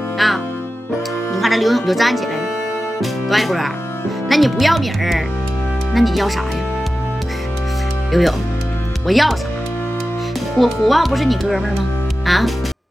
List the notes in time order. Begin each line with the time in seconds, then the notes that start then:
Already playing: A2 F3 C4 D#4 F4 A4 C5
0.89 A#2 F3 A#3 D4 F4 A#4 D5
0.94 A#3 D4
1.62 G3 G4
1.95 A3 A#3 D4 F4 A4 D5
1.99 F4
3.00 C3 G3 C4 E4 G4 C5, snare
3.04 C4 E4
3.38 snare
3.72 F3 F4
4.05 E3 G3 C4 E4 G4 A4
4.09 C4
4.43 mid tom
4.60 floor tom
4.77 floor tom
4.94 floor tom
5.10 C2 C3 G3 C4 E4 G4, kick, ride bell
5.14 A#4
5.47 ride bell
5.81 ride bell
6.15 G3 A3 C4 E4 G4 A4, snare, ride bell
6.52 ride bell
6.86 B1, kick, ride bell
7.21 C2 C3 G3 A3 C4 F4 G4 A4 B4, kick, ride bell
7.30 C5
7.57 ride bell
7.91 ride bell
8.25 A1 A2 F3 C4 D#4 F4 G4 C5, snare, ride bell
8.29 C4
8.34 A4
8.61 ride bell
8.96 A1, kick, ride bell
9.29 A#1 A#2 F3 A#3 D4 F4 A#4 C#5, kick, ride bell
9.33 A#3 D4
9.39 D5
9.66 ride bell
10.00 ride bell
10.35 A3 A#3 D4 F4 A4 C#5, snare, ride bell
10.45 D5
10.71 ride bell
11.05 B1 A3 A4, kick, ride bell
11.40 C2 C3 G3 C4 E4 G4 C5, kick, ride bell
11.77 ride bell
12.10 kick, ride bell
12.44 G3 C4 E4 G4 A#4, snare
12.48 G3 E4 G4
12.64 snare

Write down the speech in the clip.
啊！你看这刘勇就站起来了，戴波。那你不要米儿，那你要啥呀？刘勇，我要啥？我虎豹不是你哥们吗？啊，